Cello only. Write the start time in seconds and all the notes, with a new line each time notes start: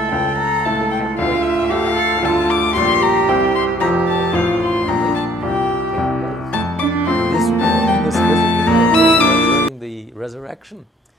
Already playing: A4
1.18 F4
1.70 G4
1.96 A4
2.22 F4
2.75 G4
3.80 G4
4.33 F4
4.87 D4
5.42 G4
6.53 A3
6.80 D4
7.08 C4
7.35 A#3
7.62 A3
7.89 G3
8.14 A3
8.68 A#3
8.94 E4
9.21 D4